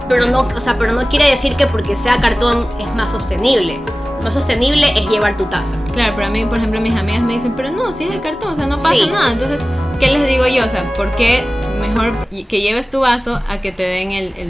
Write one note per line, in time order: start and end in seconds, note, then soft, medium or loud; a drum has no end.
0.00 0.12 E3 loud
0.00 0.34 G#3 medium
0.00 0.12 B3 medium
0.00 1.36 B3 medium
0.00 0.13 C#4 medium
0.00 1.85 C#4 medium
0.00 1.01 E4 loud
0.00 0.14 F#4 loud
0.00 0.83 F#4 medium
0.00 1.17 B4 medium
0.00 closed hi-hat soft
0.00 darbuka tek medium
0.15 1.47 G#1 medium
0.15 0.45 E3 medium
0.15 0.46 B3 medium
0.15 0.46 C#4 medium
0.15 0.47 A#4 loud
0.15 shaker medium
0.33 2.35 G#3 medium
0.33 closed hi-hat soft
0.33 darbuka dum medium
0.33 shaker soft
0.47 1.46 E3 medium
0.47 1.47 B3 medium
0.47 1.48 C#4 medium
0.47 1.48 G#4 medium
0.47 kick medium
0.47 closed hi-hat medium
0.47 shaker soft
0.68 closed hi-hat soft
0.68 shaker soft
0.83 2.85 F#4 medium
0.83 darbuka tek medium
0.83 shaker medium
1.02 3.04 E4 medium
1.02 closed hi-hat soft
1.02 shaker soft
1.17 3.19 B4 medium
1.17 kick loud
1.17 cross-stick loud
1.17 closed hi-hat medium
1.17 shaker soft
1.35 3.38 B3 medium
1.35 closed hi-hat soft
1.35 darbuka ka medium
1.35 shaker soft
1.48 1.80 E2 medium
1.48 2.81 E3 medium
1.48 2.81 B3 medium
1.48 2.82 C#4 medium
1.48 2.83 F#4 loud
1.48 cross-stick soft
1.48 shaker medium
1.68 closed hi-hat soft
1.68 darbuka tek medium
1.68 shaker soft
1.85 2.03 C#4 medium
1.85 kick loud
1.85 closed hi-hat medium
1.85 shaker soft
2.03 3.87 C#4 medium
2.03 closed hi-hat soft
2.19 2.48 G#1 medium
2.19 shaker medium
2.36 4.37 G#3 loud
2.36 shaker soft
2.52 2.68 B1 medium
2.52 kick medium
2.52 cross-stick loud
2.52 closed hi-hat medium
2.52 shaker soft
2.70 closed hi-hat soft
2.70 darbuka ka soft
2.70 shaker soft
2.84 3.15 G#1 medium
2.84 3.15 E3 medium
2.84 3.15 B3 medium
2.84 3.16 C#4 medium
2.84 4.87 F#4 medium
2.84 3.16 A#4 loud
2.84 shaker medium
3.04 5.06 E4 loud
3.04 closed hi-hat soft
3.04 shaker soft
3.17 3.35 C#2 loud
3.17 4.16 E3 medium
3.17 4.17 B3 medium
3.17 4.17 C#4 medium
3.17 4.18 G#4 loud
3.17 5.22 B4 medium
3.17 kick medium
3.17 closed hi-hat medium
3.17 shaker soft
3.38 5.40 B3 medium
3.38 closed hi-hat soft
3.54 shaker medium
3.73 shaker soft
3.87 4.05 C#4 medium
3.87 kick medium
3.87 cross-stick loud
3.87 closed hi-hat medium
3.87 shaker soft
4.05 5.89 C#4 medium
4.05 closed hi-hat soft
4.05 darbuka ka medium
4.05 shaker soft
4.19 4.49 E2 medium
4.19 5.51 E3 loud
4.19 5.52 B3 loud
4.19 5.52 C#4 medium
4.19 5.53 F#4 loud
4.19 shaker medium
4.39 6.40 G#3 loud
4.39 closed hi-hat soft
4.39 shaker soft
4.54 4.89 G#1 medium
4.54 kick loud
4.54 closed hi-hat medium
4.54 shaker soft
4.73 closed hi-hat soft
4.73 darbuka tek medium
4.73 darbuka dum medium
4.88 5.03 C#2 medium
4.88 6.90 F#4 medium
4.88 shaker medium
5.06 7.08 E4 loud
5.06 darbuka tek medium
5.06 shaker soft
5.22 7.95 B4 medium
5.22 kick loud
5.22 cross-stick medium
5.22 closed hi-hat medium
5.22 darbuka ka medium
5.22 shaker soft
5.40 9.54 B3 medium
5.40 closed hi-hat soft
5.40 darbuka tek medium
5.54 6.86 G#1 medium
5.54 5.85 E3 loud
5.54 5.85 B3 medium
5.54 5.86 C#4 medium
5.54 5.86 A#4 loud
5.54 shaker medium
5.73 closed hi-hat soft
5.73 darbuka dum medium
5.73 shaker soft
5.87 6.86 E3 medium
5.87 6.86 B3 medium
5.87 6.07 C#4 medium
5.87 6.87 C#4 medium
5.87 kick medium
5.87 closed hi-hat medium
5.87 shaker soft
5.91 6.88 G#4 medium
6.07 8.58 C#4 medium
6.07 closed hi-hat soft
6.07 shaker soft
6.23 darbuka tek medium
6.23 shaker medium
6.41 8.64 G#3 loud
6.41 closed hi-hat soft
6.41 shaker soft
6.56 kick loud
6.56 cross-stick loud
6.56 closed hi-hat medium
6.56 shaker soft
6.74 closed hi-hat soft
6.74 darbuka ka medium
6.74 darbuka tek medium
6.74 shaker soft
6.88 7.19 E2 medium
6.88 8.05 E3 loud
6.88 8.06 B3 medium
6.88 8.06 C#4 medium
6.88 9.59 F#4 medium
6.88 cross-stick soft
6.88 darbuka dum medium
6.88 shaker medium
6.92 8.07 F#4 loud
7.08 9.77 E4 loud
7.08 closed hi-hat soft
7.08 darbuka tek medium
7.08 shaker soft
8.09 8.17 E3 medium
8.09 8.17 B3 medium
8.09 8.18 C#4 medium
8.09 8.18 G#4 loud
8.56 8.75 C#2 loud
8.56 9.55 E3 medium
8.56 9.56 B3 medium
8.56 8.77 C#4 medium
8.56 9.56 C#4 medium
8.56 9.57 G#4 loud
8.56 kick loud
8.56 shaker soft
8.77 10.60 C#4 medium
8.92 closed hi-hat medium
8.92 darbuka dum medium
8.92 shaker medium
9.11 11.12 G#3 medium
9.11 shaker soft
9.26 9.90 B4 loud
9.26 kick loud
9.26 cross-stick loud
9.26 shaker soft
9.44 darbuka ka medium
9.44 darbuka tek medium
9.44 darbuka dum medium
9.44 shaker soft
9.58 9.89 E2 loud
9.58 10.75 E3 loud
9.58 10.75 B3 loud
9.58 10.76 C#4 medium
9.58 11.62 F#4 medium
9.58 10.77 F#4 loud
9.58 closed hi-hat medium
9.58 shaker medium
9.78 11.80 E4 loud
9.78 darbuka dum medium
9.78 shaker soft
9.93 10.29 G#1 medium
9.93 11.96 B4 medium
9.93 10.57 B4 loud
9.93 kick loud
9.93 shaker soft
10.12 12.14 B3 medium
10.12 darbuka tek medium
10.12 shaker soft
10.27 10.43 C#2 medium
10.27 closed hi-hat medium
10.27 shaker medium
10.45 darbuka tek medium
10.45 shaker soft
10.55 10.63 D#5 medium
10.60 10.78 C#4 medium
10.60 11.30 C#5 loud
10.60 kick loud
10.60 cross-stick loud
10.60 darbuka ka medium
10.60 shaker soft
10.78 10.87 E3 medium
10.78 10.87 B3 medium
10.78 12.24 C#4 medium
10.78 10.87 C#4 medium
10.78 10.88 G#4 loud
10.95 12.24 G#1 loud
10.95 closed hi-hat medium
10.95 shaker medium
11.13 12.24 G#3 medium
11.13 darbuka tek medium
11.13 shaker soft
11.26 12.24 E3 medium
11.26 12.24 B3 medium
11.26 12.24 C#4 medium
11.26 11.98 B4 loud
11.26 kick loud
11.26 shaker soft
11.30 12.24 G#4 loud
11.62 12.24 F#4 medium
11.62 closed hi-hat medium
11.62 darbuka dum medium
11.62 shaker medium
11.80 12.24 E4 loud
11.80 shaker soft
11.96 12.24 G#4 loud
11.96 12.24 B4 medium
11.96 kick loud
11.96 cross-stick loud
11.96 shaker soft
12.14 12.24 B3 medium
12.14 darbuka ka medium
12.14 darbuka tek medium
12.14 darbuka dum medium
12.14 shaker soft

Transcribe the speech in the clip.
Pero no, o sea, pero no quiere decir que porque sea cartón es más sostenible. Lo más sostenible es llevar tu taza. Claro, pero a mí, por ejemplo, mis amigas me dicen, pero no, si es de cartón, o sea, no pasa Sí. nada. Entonces, ¿qué les digo yo? O sea, ¿por qué mejor que lleves tu vaso a que te den el, el